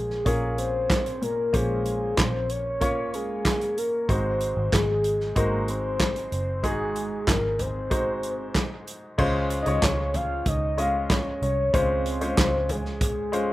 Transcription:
0.00 0.22 A#1 medium
0.00 1.22 A#2 soft
0.00 0.25 A#3 medium
0.00 0.26 C#4 medium
0.00 0.26 F4 medium
0.00 0.28 G#4 medium
0.00 1.54 C5 medium
0.10 snare soft
0.25 1.22 A#1 medium
0.25 1.21 A#3 medium
0.25 1.22 C#4 medium
0.25 1.22 F4 medium
0.25 1.22 G#4 medium
0.25 0.58 A#4 loud
0.25 kick medium
0.25 closed hi-hat medium
0.58 1.24 C5 medium
0.58 closed hi-hat medium
0.90 kick loud
0.90 snare medium
0.90 clap medium
0.90 closed hi-hat medium
1.06 closed hi-hat soft
1.22 1.52 G#1 medium
1.22 2.13 A#2 soft
1.22 1.56 A#4 loud
1.22 closed hi-hat medium
1.53 2.14 A#1 medium
1.53 2.49 A#3 medium
1.53 2.49 C#4 medium
1.53 2.49 F4 medium
1.53 2.19 G#4 loud
1.53 2.50 C5 medium
1.53 kick medium
1.53 closed hi-hat medium
1.85 closed hi-hat medium
2.18 3.73 A#1 medium
2.18 2.52 C5 medium
2.18 kick medium
2.18 snare loud
2.18 clap medium
2.18 closed hi-hat medium
2.49 3.16 C#5 loud
2.49 closed hi-hat medium
2.81 3.77 A#3 medium
2.81 3.77 C#4 medium
2.81 3.77 F4 medium
2.81 3.77 C#5 medium
2.81 kick medium
2.81 closed hi-hat medium
3.14 3.79 G#4 loud
3.14 closed hi-hat medium
3.45 kick medium
3.45 snare medium
3.45 clap medium
3.45 closed hi-hat medium
3.61 closed hi-hat soft
3.78 4.11 A#4 medium
3.78 closed hi-hat medium
4.08 4.53 G#1 medium
4.08 5.01 G#2 medium
4.08 5.04 G#3 medium
4.08 5.05 D#4 medium
4.08 5.05 F#4 medium
4.08 4.75 C5 loud
4.08 5.05 C5 medium
4.08 kick medium
4.08 closed hi-hat medium
4.40 closed hi-hat medium
4.57 4.71 G#1 medium
4.73 5.33 G#1 loud
4.73 5.36 G#4 medium
4.73 kick medium
4.73 snare loud
4.73 clap medium
4.73 closed hi-hat medium
5.04 closed hi-hat medium
5.20 snare soft
5.36 6.28 G#1 medium
5.36 6.32 G#3 medium
5.36 6.32 D#4 medium
5.36 6.32 F#4 medium
5.36 5.71 A#4 medium
5.36 6.32 C5 medium
5.36 kick medium
5.36 closed hi-hat medium
5.68 6.32 C5 medium
5.68 closed hi-hat medium
6.00 kick medium
6.00 snare medium
6.00 clap medium
6.00 closed hi-hat medium
6.16 closed hi-hat soft
6.32 6.64 F#1 medium
6.32 6.67 C5 medium
6.32 closed hi-hat medium
6.63 7.24 G#1 medium
6.63 7.55 G#2 medium
6.63 7.59 G#3 medium
6.63 7.59 D#4 medium
6.63 7.59 F#4 medium
6.63 7.60 G#4 medium
6.63 7.30 G#4 loud
6.63 kick medium
6.63 closed hi-hat medium
6.96 closed hi-hat medium
7.27 8.83 G#1 medium
7.27 7.62 A#4 medium
7.27 kick loud
7.27 snare loud
7.27 clap medium
7.27 closed hi-hat medium
7.59 8.88 C5 loud
7.59 closed hi-hat medium
7.59 floor tom medium
7.90 8.86 G#3 medium
7.90 8.87 D#4 medium
7.90 8.87 F#4 medium
7.90 8.87 C5 medium
7.90 kick medium
7.90 closed hi-hat medium
8.23 closed hi-hat medium
8.55 kick medium
8.55 snare medium
8.55 clap medium
8.55 closed hi-hat medium
8.87 closed hi-hat medium
9.18 9.63 C#2 medium
9.18 10.10 C#3 medium
9.18 9.54 G#3 medium
9.18 9.54 C#4 medium
9.18 9.55 F4 medium
9.18 9.55 C5 medium
9.18 kick medium
9.18 crash medium
9.50 closed hi-hat medium
9.62 10.50 G#3 medium
9.62 9.85 D#5 medium
9.62 closed hi-hat medium
9.66 9.81 C#2 medium
9.66 10.50 C#4 medium
9.66 10.50 F4 medium
9.66 10.51 C#5 medium
9.82 10.42 C#2 medium
9.82 10.17 C#5 medium
9.82 kick loud
9.82 snare loud
9.82 clap medium
9.82 closed hi-hat medium
10.14 10.49 F5 loud
10.14 closed hi-hat medium
10.14 floor tom medium
10.46 11.38 C#2 medium
10.46 10.81 D#5 loud
10.46 kick medium
10.46 closed hi-hat medium
10.77 11.49 G#3 medium
10.77 11.50 C#4 medium
10.77 11.50 F4 medium
10.77 11.50 D#5 medium
10.77 11.13 F5 loud
10.77 closed hi-hat medium
11.10 11.42 C#5 loud
11.10 kick loud
11.10 snare medium
11.10 clap medium
11.10 closed hi-hat medium
11.42 11.71 C2 medium
11.42 11.72 C#5 loud
11.42 closed hi-hat medium
11.73 12.33 C#2 medium
11.73 12.65 C#3 medium
11.73 12.09 G#3 medium
11.73 12.10 C#4 medium
11.73 12.10 F4 medium
11.73 12.10 C5 medium
11.73 12.72 C5 loud
11.73 kick loud
11.73 closed hi-hat medium
12.06 closed hi-hat medium
12.21 13.05 G#3 medium
12.21 13.05 C#4 medium
12.21 13.05 F4 medium
12.21 13.05 C5 medium
12.21 closed hi-hat medium
12.38 13.53 C#2 medium
12.38 kick loud
12.38 snare loud
12.38 clap loud
12.38 closed hi-hat medium
12.69 13.02 G#4 medium
12.69 closed hi-hat medium
12.69 floor tom medium
12.85 snare soft
13.01 13.53 G#4 medium
13.01 kick loud
13.01 closed hi-hat medium
13.32 13.53 G#3 medium
13.32 13.53 C#4 medium
13.32 13.53 F4 medium
13.32 13.53 C5 medium
13.32 closed hi-hat medium

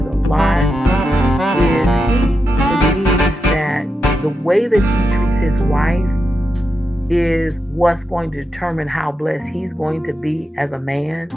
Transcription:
0.12 0.67 G1 medium
0.25 0.39 E3 medium
0.38 0.53 G3 loud
0.55 0.73 D3 medium
0.61 0.75 D3 medium
0.71 0.86 C3 medium
0.75 muted fingered electric bass stroke soft
0.85 0.98 G1 loud
0.85 0.99 F3 medium
0.85 1.00 F3 medium
0.85 1.05 G3 loud
0.85 1.00 A#3 medium
0.85 1.00 D4 medium
0.85 0.99 A4 medium
1.00 1.23 D3 medium
1.00 1.11 A#3 soft
1.00 1.11 D4 soft
1.00 1.11 A4 medium
1.11 1.33 F1 medium
1.11 1.27 F3 medium
1.11 1.27 A#3 medium
1.11 1.28 D4 medium
1.11 1.28 A4 medium
1.21 1.36 C3 medium
1.21 1.38 D3 medium
1.38 1.55 G3 loud
1.49 1.59 A#3 soft
1.49 1.60 A4 medium
1.54 1.70 D3 medium
1.59 1.71 G1 medium
1.59 1.75 F3 medium
1.59 1.73 F3 medium
1.59 1.76 A#3 medium
1.59 1.76 D4 medium
1.59 1.76 A4 medium
1.68 1.84 C3 medium
1.83 1.96 G1 loud
1.83 2.09 A#2 loud
1.83 1.98 F3 medium
1.98 2.07 A#3 soft
1.98 2.08 D4 soft
1.98 2.08 A4 medium
2.07 2.62 G1 medium
2.07 2.24 F3 medium
2.07 2.24 A#3 medium
2.07 2.24 D4 medium
2.07 2.25 A4 medium
2.22 2.36 E3 medium
2.46 2.57 A#3 soft
2.46 2.57 D4 medium
2.46 2.57 A4 medium
2.57 2.71 D3 medium
2.57 2.73 F3 medium
2.57 2.74 A#3 medium
2.57 2.74 D4 medium
2.57 2.82 D4 loud
2.57 2.74 A4 medium
2.70 muted fingered electric bass stroke soft
2.81 2.91 G1 loud
2.81 2.90 D3 loud
2.81 2.89 D3 medium
2.81 2.90 F3 medium
2.81 2.90 G3 medium
2.81 2.91 D4 medium
2.81 2.91 F4 medium
2.81 2.91 G4 medium
3.05 3.16 G1 medium
3.05 3.15 D3 loud
3.05 3.13 D3 medium
3.05 3.14 F3 medium
3.05 3.14 G3 medium
3.05 3.15 D4 medium
3.05 3.15 F4 medium
3.05 3.15 G4 loud
3.18 3.28 G1 medium
3.18 3.26 D3 medium
3.18 3.26 D3 loud
3.18 3.26 F3 medium
3.18 3.26 G3 medium
3.18 3.26 D4 medium
3.18 3.26 F4 medium
3.18 3.26 G4 medium
3.44 3.52 G1 medium
3.44 3.51 D3 medium
3.44 3.52 D3 medium
3.44 3.51 F3 medium
3.44 3.51 G3 medium
3.44 3.51 D4 loud
3.44 3.51 F4 medium
3.44 3.51 G4 medium
4.03 4.14 G1 medium
4.03 4.12 D3 medium
4.03 4.11 D3 medium
4.03 4.12 F3 medium
4.03 4.12 G3 loud
4.03 4.13 D4 medium
4.03 4.13 F4 medium
4.03 4.13 G4 medium
4.75 8.99 G1 medium
4.75 4.92 G2 medium
4.75 8.99 F3 medium
4.80 9.05 A#3 medium
4.80 9.09 D4 medium
4.87 9.12 A4 medium

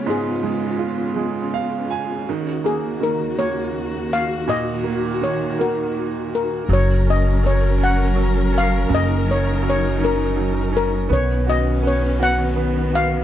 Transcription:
0.00 4.42 C#3 medium
0.00 0.43 G#3 soft
0.00 2.22 B3 soft
0.00 0.79 F4 soft
0.00 2.22 F4 medium
0.06 2.22 G#2 medium
0.06 1.87 G#4 medium
0.43 1.15 G#3 soft
0.79 2.22 F4 soft
1.16 2.23 G#3 soft
1.54 1.87 F5 medium
1.91 2.24 G#5 medium
2.26 6.65 D#2 medium
2.26 2.99 D#3 medium
2.26 6.64 F#4 medium
2.64 3.37 A#3 soft
2.64 2.98 G#4 medium
3.01 4.43 D#3 soft
3.01 3.39 A#4 medium
3.38 4.80 A#3 soft
3.38 4.13 C#5 medium
4.13 4.45 F5 medium
4.48 6.65 A#2 medium
4.48 6.67 D#3 medium
4.48 5.24 D#5 medium
4.84 5.57 A#3 soft
5.21 6.65 D#3 soft
5.21 5.39 C#5 medium
5.59 6.66 A#3 soft
5.59 6.38 F#4 soft
5.59 6.34 A#4 medium
6.35 6.71 A#4 medium
6.69 8.86 F#1 medium
6.69 7.42 F#3 medium
6.69 11.06 F#3 medium
6.69 8.88 C#4 medium
6.69 11.05 A#4 medium
6.73 7.09 C#5 medium
7.07 7.77 C#4 soft
7.07 7.46 D#5 medium
7.43 8.14 F#3 soft
7.43 7.82 C#5 medium
7.78 8.51 C#4 soft
7.84 8.51 F#5 medium
8.16 9.58 F#3 soft
8.52 9.24 C#4 soft
8.58 8.93 F5 medium
8.89 11.05 F#1 medium
8.89 11.05 C#3 medium
8.89 11.07 D#4 medium
8.94 9.29 D#5 medium
9.25 9.99 C#4 soft
9.31 9.63 C#5 medium
9.62 10.35 F#3 soft
9.70 10.04 C#5 medium
10.00 10.71 C#4 soft
10.05 10.75 A#4 medium
10.36 11.07 F#3 soft
10.72 11.08 C#4 soft
10.77 10.92 A#4 medium
11.08 13.24 B1 medium
11.08 13.24 D#3 medium
11.08 11.81 B3 medium
11.08 13.24 B3 medium
11.08 13.24 C#4 medium
11.13 11.49 C#5 medium
11.47 12.18 F#4 soft
11.47 11.65 D#5 medium
11.83 12.55 B3 soft
11.87 12.23 C#5 medium
12.20 12.92 F#4 medium
12.20 12.97 F#5 medium
12.56 13.24 B3 soft
12.93 13.24 F#4 soft
12.93 13.24 F5 medium

